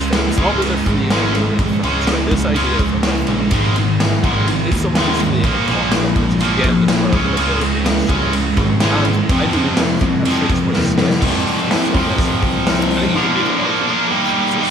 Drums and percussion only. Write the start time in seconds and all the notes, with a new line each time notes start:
0.13 snare, ride
0.37 kick, ride
0.62 ride
0.86 kick, ride
1.10 snare, ride
1.35 ride
1.59 kick, ride
1.83 ride
2.07 snare, ride
2.31 kick, ride
2.56 ride
2.79 kick, ride
3.03 snare, ride
3.27 ride
3.51 kick, ride
3.76 ride
4.00 snare, ride
4.24 kick, ride
4.48 ride
4.71 kick, ride
4.95 snare, ride
5.20 ride
5.44 kick, ride
5.68 ride
5.92 snare, ride
6.16 kick, ride
6.40 ride
6.64 kick, ride
6.88 snare, ride
7.13 kick, ride
7.37 ride
7.61 ride
7.86 snare, ride
8.09 kick, ride
8.33 ride
8.57 kick, ride
8.80 snare, ride
9.05 ride
9.29 kick, ride
9.53 ride
9.77 snare, ride
10.01 kick, ride
10.25 ride
10.50 kick, ride
10.73 snare
10.98 snare
11.10 snare
11.22 kick, crash
11.47 open hi-hat
11.71 snare, open hi-hat
11.95 kick, open hi-hat
12.18 kick, open hi-hat
12.43 kick, open hi-hat
12.67 snare, open hi-hat
12.91 open hi-hat